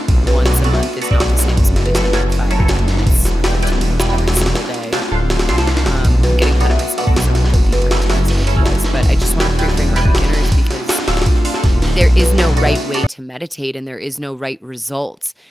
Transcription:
Already playing: A3 D4
0.08 B1 B3 F#4, kick, ride
0.27 B4, snare, ride
0.46 B3 F#4 A4 D5, snare, ride
0.55 snare
0.64 B3 F#4 A4 D5, ride
0.74 E5, snare
0.83 ride
1.02 B3 F#4 A4 D5, ride
1.11 B3 F#4 A4 D5, kick
1.20 B1 D5, snare, ride
1.30 ride
1.39 snare, ride
1.48 snare
1.57 F#1 F#3 C#4 E4, kick, ride
1.76 snare, ride
1.86 F#1 B4, ride
1.95 F#3 C#4 E4 A4, snare, ride
2.04 B4, snare
2.13 F#3 C#4 E4 A4, snare, ride
2.32 ride
2.51 F#3 C#4 E4 A4, ride
2.60 F#3 C#4 E4 A4, kick
2.69 snare, ride
2.79 ride
2.88 snare, ride
2.97 snare
3.07 E1 G3 B3 D4, kick, ride
3.25 snare, ride
3.44 E4 B4 D5 G5, snare, ride
3.53 snare
3.62 D1 E4 B4 D5 G5, ride
3.72 snare
3.81 E1, ride
4.00 E4 B4 D5 G5, snare, ride
4.09 E4 B4 D5 G5, snare
4.18 ride
4.28 snare, ride
4.37 snare, ride
4.42 snare, ride
4.46 snare, ride
4.55 A3 C4 F4, snare, ride
4.65 snare
4.74 ride
4.83 ride
4.93 D4 A4 C5 F5, snare, ride
5.02 snare
5.12 D1 D4 A4 C5 F5
5.30 snare, ride
5.39 snare, ride
5.49 C2 D4 A4 C5 F5, snare, ride
5.58 D4 A4 C5 F5, snare, ride
5.67 snare, ride
5.77 snare, ride
5.86 D1, snare, ride
5.95 snare
6.04 B1 B3 F#4, kick, ride, tambourine
6.23 B4, snare, ride, tambourine
6.42 B3 F#4 A4 D5, snare, ride, tambourine
6.51 snare
6.60 B3 F#4 A4 D5, ride, tambourine
6.70 E5, snare
6.79 ride, tambourine
6.98 B3 F#4 A4 D5 F#5, ride, tambourine
7.07 B3 F#4 A4 D5, kick
7.16 B1, snare, ride, tambourine
7.26 ride
7.35 snare, ride, tambourine
7.44 snare
7.54 F#1 F#3 C#4 E4, kick, ride, tambourine
7.72 B4, snare, ride, tambourine
7.82 F#1, ride
7.91 F#3 C#4 E4 A4, snare, open hi-hat, ride
8.00 snare
8.10 F#3 C#4 E4 A4, snare, ride, tambourine
8.28 snare, ride, tambourine
8.33 snare, tambourine
8.37 snare, tambourine
8.42 snare, tambourine
8.47 F#3 C#4 E4 A4, ride, tambourine
8.56 F#3 C#4 E4 A4, kick
8.66 snare, ride, tambourine
8.75 ride
8.84 snare, ride, tambourine
8.94 snare
9.03 E1 G3 B3 D4, kick, ride, tambourine
9.21 snare, ride, tambourine
9.40 E4 B4 D5 G5, snare, ride, tambourine
9.50 snare
9.58 D1 E4 B4 D5 G5, ride, tambourine
9.68 snare
9.77 E1, ride, tambourine
9.96 E4 B4 D5 G5, snare, ride, tambourine
10.05 E4 B4 D5 G5, kick
10.15 snare, ride, tambourine
10.24 snare, ride, tambourine
10.33 snare, ride, tambourine
10.43 snare, tambourine
10.52 A3 C4 D4 F4, kick, ride, tambourine
10.70 snare, ride, tambourine
10.88 D4 A4 C5 F5, snare, open hi-hat, ride
10.98 snare
11.08 D1 D4 A4 C5 F5, snare, ride, tambourine
11.17 snare, ride
11.22 snare, ride
11.26 kick, ride, tambourine
11.35 closed hi-hat
11.45 D4 A4 C5 F5, open hi-hat, tambourine
11.54 D4 A4 C5 F5, snare
11.64 E1, kick, snare, ride, tambourine
11.82 D1, snare, open hi-hat, ride
11.92 snare
12.01 B1 B3 D4 F#4, kick, ride, tambourine
12.19 B4, snare, ride, tambourine
12.38 B3 F#4 A4 D5, snare, ride, tambourine
12.48 snare
12.57 B3 F#4 A4 D5, ride, tambourine
12.66 E5, snare
12.75 ride, tambourine
12.94 B3 F#4 A4 D5, ride, tambourine
13.03 F#4 D5, kick

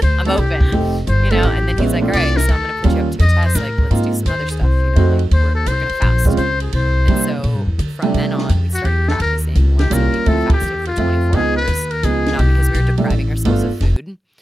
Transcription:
0.02 D2 C5, kick, hi-hat pedal, ride
0.25 A3 C4 D4 G4 A4, ride
0.37 C2 G4, kick, ride
0.61 kick
0.72 F1 A3 C4 D#4 G4, kick, ride
1.07 G1 C5, kick, hi-hat pedal, ride
1.31 A3 C4 D#4 A4, ride
1.43 A1 G4, kick, ride
1.78 A#1 G#3 B3 C#4 E4, kick, ride
2.01 A3 C4 D4 F4
2.13 C2 D5, kick, hi-hat pedal, ride
2.37 A#4, snare
2.49 D2 A4, kick, ride
2.84 D#2 G3 A#3 C#4 F4, kick, ride
3.19 F2 D#5, kick, hi-hat pedal, ride
3.42 C5, ride
3.55 A2 A#4, kick, snare, ride
3.78 kick
3.90 G#2 A#3 C4 D#4 F4, kick, ride
4.26 D#2 C5, kick, hi-hat pedal, ride
4.49 G#4, ride
4.61 C2 C5, kick
4.96 F2 A3 C4 D#4 F#4, kick, ride
5.19 ride
5.31 D#2 C5, kick, ride
5.55 A4
5.66 C2 C5, kick, hi-hat pedal, ride
5.89 muted upright bass stroke, ride
6.02 A#1, kick, ride
6.25 G#3 C4 C#4 F4, kick
6.37 C#2 C5, kick, hi-hat pedal, ride
6.60 G#4, ride
6.73 C2 C5, kick, ride
7.08 C3 G3 A#3 D4 E4, kick, ride
7.43 A#2, kick, ride
7.55 G2
7.66 E2
7.78 D3, kick, hi-hat pedal, ride
8.02 C3 G3 A3 D4 E4, ride
8.14 C3, kick, ride
8.38 snare
8.49 F2, kick, hi-hat pedal, ride
8.74 F#4
8.84 E2 G4, kick, ride
9.08 A4, snare
9.20 D#2 A#4, kick, ride
9.55 C#2, kick, hi-hat pedal, ride
9.79 G4, snare, ride
9.90 C2 G3 A#3 C#4 F4 A#4, kick, hi-hat pedal, ride
10.14 muted upright bass stroke, ride
10.26 D2 F3 A3 C4 E4 A4, kick, ride
10.49 G4, muted upright bass stroke, kick, ride
10.62 E2, hi-hat pedal
10.85 F4, ride
10.97 F2 F3 A3 C4 E5, kick, ride
11.32 C#2 F3 G#3 B3 D#4 G#4, kick, ride
11.56 B4
11.67 D#2, kick, hi-hat pedal, ride
11.91 A#4, ride
12.03 C#2 F3 G#3 B3 D#4 G#4, kick, hi-hat pedal, ride
12.26 snare, ride
12.39 C2 G4, kick, ride
12.74 B1, kick, hi-hat pedal, ride
12.98 G3 A3 D4 E4, ride
13.10 A1, kick, ride
13.45 G1 A3 B3 D4 F4, kick, ride
13.68 muted upright bass stroke
13.81 F1, kick, snare, ride

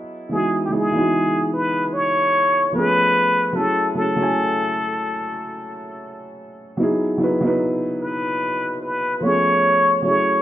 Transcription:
Already playing: F#3 B3 E4 G#4 D#5
0.29 E3 G#3 B3 G#4
0.34 D#4 F#4
0.65 E3 G4
0.70 G#3 B3 D#4 G#4
0.74 G#4
0.92 E3 G#3 B3
0.96 D#4 F#4
1.54 B4
1.93 C#5
2.72 F3 A3 B3 B4
2.77 C#4 G#4
3.53 F#3 A3 C#4 A4
3.57 E4 G#4
3.95 F#3 A3 C#4 A4
3.99 E4 G#4
4.16 F#3 A3 C#4
4.21 E4 G#5
6.77 F#3 B3 D#4
6.81 E4 G#4
7.18 F#3 B3 D#4
7.22 E4 B4
7.41 F#3 B3 D#4
7.45 E4 B4
8.02 B4
8.82 B4
9.20 F3 A3 B3 C#5
9.25 C#4 G#4
10.02 F#3 A3 C#4 C#5
10.06 E4 G#4

